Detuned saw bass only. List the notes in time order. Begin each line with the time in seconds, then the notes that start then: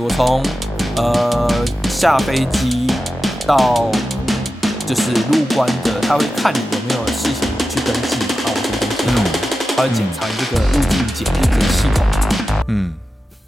0.10 F1
0.62 G#1
1.32 G#1
2.19 F1
2.89 F1
3.41 G#1
3.93 C2
4.28 C2
4.63 G#1
4.98 F1
5.68 F1
6.20 G#1
6.90 G#1
7.77 F1
8.47 F1
8.99 G#1
9.69 D#1
10.56 F1
11.26 F1
11.78 G#1
12.48 G#1